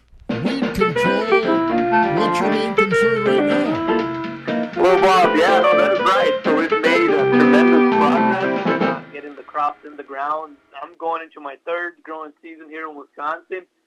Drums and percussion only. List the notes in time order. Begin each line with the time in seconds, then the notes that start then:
0.29 snare
0.45 snare
0.62 snare
0.79 ride
0.87 snare
0.96 snare
1.04 hi-hat pedal, ride
1.19 ride
1.28 ride
1.43 kick, ride
1.53 hi-hat pedal
1.67 ride
1.78 ride
2.03 hi-hat pedal, ride
2.17 ride
2.27 ride
2.52 hi-hat pedal, ride
2.66 kick, ride
2.77 ride
2.91 kick, ride
3.00 hi-hat pedal
3.16 ride
3.26 ride
3.51 hi-hat pedal, ride
3.58 snare
3.65 snare, ride
3.75 ride
3.99 hi-hat pedal, ride
4.14 ride
4.24 ride
4.48 hi-hat pedal, ride
4.63 ride
4.73 ride
4.97 hi-hat pedal, ride
5.12 kick, ride
5.22 ride
5.47 hi-hat pedal, ride
5.61 ride
5.71 ride
5.95 hi-hat pedal, ride
6.11 ride
6.20 ride
6.44 hi-hat pedal, ride
6.59 snare, ride
6.70 ride
6.94 hi-hat pedal, ride
7.08 snare, ride
7.19 ride
7.43 hi-hat pedal, ride
7.57 ride
7.67 ride
7.92 hi-hat pedal, ride
8.06 ride
8.15 ride
8.40 hi-hat pedal, ride
8.56 snare, ride
8.65 kick, snare
8.80 kick, snare, crash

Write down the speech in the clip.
Weed control. What's your main concern right now? Hello, Bob. Yeah, no, that is right. So we've made uh, tremendous progress uh, getting the crops in the ground. I'm going into my third growing season here in Wisconsin.